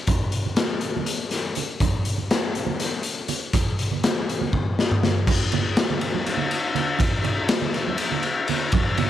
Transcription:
0.07 kick, closed hi-hat, high conga
0.32 closed hi-hat
0.46 low conga
0.56 snare, closed hi-hat
0.81 closed hi-hat
0.96 high conga, low conga
1.06 closed hi-hat
1.20 low conga
1.31 snare, closed hi-hat
1.45 low conga
1.55 closed hi-hat, low conga
1.80 kick, closed hi-hat, high conga
2.05 closed hi-hat
2.18 low conga
2.31 snare, closed hi-hat
2.55 closed hi-hat, low conga
2.67 high conga, low conga
2.80 snare, closed hi-hat
2.93 low conga
3.03 closed hi-hat
3.17 low conga
3.28 closed hi-hat, low conga
3.53 kick, closed hi-hat, high conga
3.79 closed hi-hat
3.91 low conga
4.04 snare, closed hi-hat
4.29 closed hi-hat, low conga
4.41 high conga, low conga
4.53 kick
4.79 snare
4.90 mid tom, low conga
5.03 snare, low conga
5.16 low conga
5.27 kick, crash, high conga, low conga
5.52 ride, low conga
5.65 low conga
5.77 snare, ride
5.90 low conga
6.01 ride
6.14 high conga
6.26 ride, low conga
6.37 low conga
6.51 ride
6.75 ride, low conga
6.99 kick, ride, high conga, low conga
7.24 ride, low conga
7.49 snare, ride
7.62 low conga
7.74 snare, ride
7.88 high conga
7.98 ride, low conga
8.12 low conga
8.23 ride
8.48 ride, low conga
8.72 kick, ride, high conga, low conga
8.97 ride, low conga

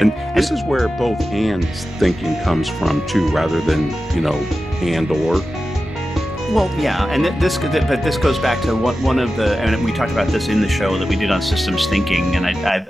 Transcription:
Already playing: C#3 D#4 F4
0.16 C#2 B3 F4
0.37 C#2 F4, kick, snare, closed hi-hat
0.59 C#2 G#3
0.70 F#4
0.79 C#2 B3 F4, kick, closed hi-hat
1.00 C#2 G#3
1.20 C#2 F4, kick, snare, closed hi-hat
1.41 F1 B3
1.61 F#1 F#3 A#3 D#4 F#4, kick, crash
1.82 A#3, open hi-hat
1.92 F#3 A#3 D#4 F#4
2.03 F#1 D#4, kick, snare, closed hi-hat
2.23 G#1 F#3 A#3 D#4 F4 F#4, open hi-hat
2.44 F#1 D#4 F#4, kick, closed hi-hat
2.56 A#3 D#4 F#4
2.64 A#1 F#4 A#4, open hi-hat
2.77 F#3 A#3 D#4 F#4
2.85 F#1 D#4 C#5, kick, snare, closed hi-hat
3.06 F#1 F#4 B4, open hi-hat
3.27 F#1 F#3 A#3 D#4 F#4 A#4, kick, closed hi-hat
3.48 A#3 A#4, open hi-hat
3.60 F#3 A#3 D#4 F#4
3.68 F#1 C#4 F#4, kick, snare, closed hi-hat
3.79 D#4
3.89 G#1 F#3 A#3 D#4 F#4 A#4, open hi-hat
4.10 F#1 C#4 G#4, kick, closed hi-hat
4.20 A#3 D#4 F#4
4.30 A#1 F#4, open hi-hat
4.42 F#3 A#3 D#4 F#4
4.51 F#1 D#4 G#4, kick, snare, closed hi-hat
4.72 F#1 F#3 B3 D#4 G#4, kick, open hi-hat
4.93 F#3, closed hi-hat
5.13 B3, open hi-hat
5.24 F#3 B3 D#4 G#4
5.34 F#1 D#4, kick, snare, closed hi-hat
5.54 F#1 F#3 B3 D#4 F#4 G#4, open hi-hat
5.75 F#1 D#4 G#4, kick, closed hi-hat
5.86 B3 D#4 G#4
5.96 F1 G#4 A#4, open hi-hat
6.06 F#3 B3 D#4 G#4
6.16 F#1 D#4 C#5, kick, snare, closed hi-hat
6.37 F#1 G#4 B4, open hi-hat
6.57 C#2 C#3 G#3 B3 F4 G#4 A#4, kick, snare
6.78 B3 G#4, snare
6.89 C#3 G#3 B3 F4 G#4, snare
6.99 C#2 D#4 B4, kick, high tom
7.09 F4
7.19 D#2 G#3 B3 F4 G#4 C#5, high tom
7.30 mid tom
7.40 C#2 F4 C#5, kick, mid tom
7.50 B3 F4 G#4
7.60 F2 F4 G#4 D#5, mid tom
7.70 C#3 G#3 B3 F4 G#4, mid tom
7.81 C#2 F4 G#4 F5, kick, mid tom
8.01 C#2 G#4 B4, floor tom
8.13 floor tom
8.22 F#1 F#3 A#3 C#4 F4 C#5, kick, crash
8.43 F#1 F#3 A#3 C#4 F4 C#5, open hi-hat
8.63 F#1 A#3, kick, snare, closed hi-hat
8.84 F1 F#3 A#3 C#4 F4 A#4, open hi-hat
9.04 F#1 F#3 A#3 C#4 F4 A#4, kick, closed hi-hat
9.24 F#1 F#3 A#3 C#4 F4 G#4, open hi-hat
9.45 F#1 F4 A#4, kick, snare, closed hi-hat
9.56 A#3 C#4 F4
9.65 E1 E3 B3 C#4 G#4, kick, open hi-hat
9.86 E3 G#4, closed hi-hat
10.06 E1 E3 B3 C#4 G#4, open hi-hat
10.27 E1 B3 G#4, kick, snare, closed hi-hat
10.48 E1 E3 B3 C#4 G#4, open hi-hat
10.69 E1 E3 B3 C#4 G#4, kick, closed hi-hat
10.89 E1 E3 B3 C#4 E4 G#4, open hi-hat
11.10 E1 G#4, kick, snare, closed hi-hat
11.20 B3 C#4 G#4
11.31 C#2 C#4, open hi-hat
11.51 D#2 D#3 A#3 C#4 F#4, kick, closed hi-hat
11.72 D#2 D#3 A#3 C#4 F#4 C#5, open hi-hat
11.92 D#2 A#3, kick, snare, closed hi-hat
12.12 C#2 D#3 A#3 B3 C#4 F#4 C#5, open hi-hat
12.24 C#4
12.33 D#2 D#3 A#3 C#4 F#4 A#4, kick, closed hi-hat
12.54 D#2 D#3 A#3 C#4 F#4 A#4, open hi-hat

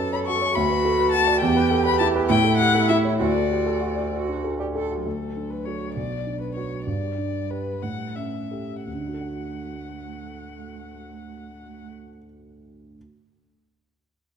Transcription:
Already playing: F#2 A4 C#5 A5
0.00 B4
0.13 C#5 B5
0.26 F#4 C#6
0.42 C#5
0.55 D2 F#4 B5
0.70 B4
0.85 A4
0.99 B4
1.12 F#4 A5
1.27 D5
1.41 E2 G4 G5
1.56 B4
1.71 A4
1.85 B4 B5
1.99 E4 A5
2.15 B4
2.29 A2 E4 G5
2.44 A4
2.58 G4 F#5
2.75 A4
2.89 E4 E5
3.05 C#5
3.20 D2 F#4 D5
3.35 A4
3.51 G4
3.66 A4
3.81 F#4
3.97 D5
4.12 F#4
4.28 D4
4.44 A4
4.60 G4 D5
4.75 A4
4.91 F#4
5.05 D2 F#3 A4
5.36 D4
5.51 B4
5.65 F#4 A4 C#5
5.95 B1 D5
6.26 D4
6.41 B4
6.56 F#4 B4 C#5
6.86 G2 G3 D5
7.18 D4
7.50 G4 B4
7.82 A2 F#5
8.15 C#4 E5
8.51 G4 A4
8.86 D2 A3 F#5
8.93 D3
9.00 D4
9.07 F#4
9.14 A4
9.21 F#5

